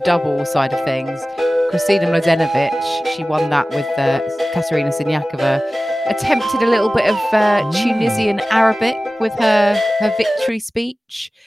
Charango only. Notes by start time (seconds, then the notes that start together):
0.05 E4 G4 C5 E5 G5
0.38 E4 C5 E5 G5
0.56 E4 C5 G5
0.72 E4 G4 C5 E5 G5
1.06 E4 C5 E5 G5
1.22 E4 C5 G5
1.38 E4 G#4 B4 E5 G#5
1.72 E4 B4 E5 G#5
1.89 E4 B4 G#5
2.05 E4 G#4 B4 E5 G#5
2.39 E4 B4 E5 G#5
2.55 E4 B4 G#5
2.71 E4 G#4 B4 E5 G#5
3.04 E4 B4 E5 G#5
3.21 E4 B4 G#5
3.37 E4 G#4 B4 E5 G#5
3.70 E4 B4 E5 G#5
3.88 E4 B4 G#5
4.05 E4 G#4 B4 E5 G#5
4.38 E4 B4 E5 G#5
4.55 E4 B4 G#5
4.72 E4 G#4 B4 E5 G#5
5.05 E4 B4 E5 G#5
5.22 E4 B4 G#5
5.38 E4 G4 C5 E5 G5
5.73 E4 C5 E5 G5
5.88 E4 C5 G5
6.05 E4 G4 C5 E5 G5
6.39 E4 C5 E5 G5
6.57 E4 C5 G5
6.72 E4 G4 C5 E5 G5
7.06 E4 C5 E5 G5
7.23 E4 C5 G5
7.39 E4 G4 C5 E5 G5
7.72 E4 C5 E5 G5
7.89 E4 C5 G5
8.06 E4 G4 C5 E5 G5
8.39 E4 C5 E5 G5
8.55 E4 C5 G5
8.71 E4 G4 C5 E5 G5
9.05 E4 C5 E5 G5
9.21 E4 C5 G5
9.37 A4 C5 F5
9.71 A4 C5 F5
9.87 C5 F5
10.04 A4 C5 F5
10.37 A4 C5 F5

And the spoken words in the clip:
double side of things. Kristina Mladenovic, she won that with uh, Katerina Sinyakova, attempted a little bit of uh, Mm. Tunisian Arabic with her her victory speech,